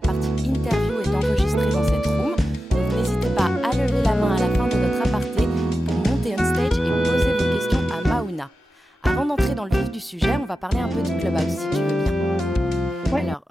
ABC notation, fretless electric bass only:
X:1
M:4/4
L:1/16
Q:1/4=90
K:Cphr
V:1 name="Fretless electric bass" clef=bass
=D,,4 =A,,, z D,,2 D,,4 D,, z D,, z | _C,,4 _G,, z C,,2 C,,4 C,, z D,, z | =E,,4 =B,,, z E,,2 E,,4 E,, z E,, z | E,, z4 z E,, z C,, z C,, z2 C,, z2 |
[K:F] F,,3 F,,2 z D,2 F,,3 C,,2 z F,,2 |]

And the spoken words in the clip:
partie interview, est enregistrée dans cette room. Donc n'hésitez pas à lever la main à la fin de notre aparté pour monter on stage et poser vos questions à Mauna. Avant d'entrer dans le vif du sujet, on va parler un peu de Clubhouse si tu veux bien. Alors,